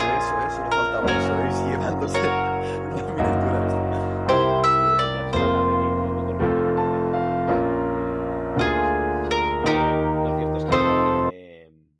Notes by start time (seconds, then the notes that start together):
Already playing: A#1 A#2 A#3 C#4 F4 A#4
0.00 C#4 F4 G#4
0.72 A#4
1.01 F#1 F#2 A#3 C#4
1.06 C#4 F#4 A#4
2.14 F#4 A#4 C#5
3.18 F#1 F#2 A#3 D#4 F#4 A#4
4.26 C2 C3 C4 D#4 E4 G4 A#4 C5
4.33 E4
4.64 E5
4.99 D5
5.33 F1 F2 A#3 C4 F4 G#4 C5
5.42 A#4
6.39 F1 F2 A3 C4 F4 A4
6.77 A5
7.13 F5
7.48 A#1 A#2 A#3 C#4 F4 A#4
8.55 D2 D3 A#3 D4 F4 F#4
8.59 F4 G#4
8.64 G#4
9.31 A#4
9.63 D#2 D#3 A#3 D#4 F4 G4 A#4
9.67 G4 A#4
10.68 F1 F2 C4 D#4 F4 A4
10.72 D#4 A4 C5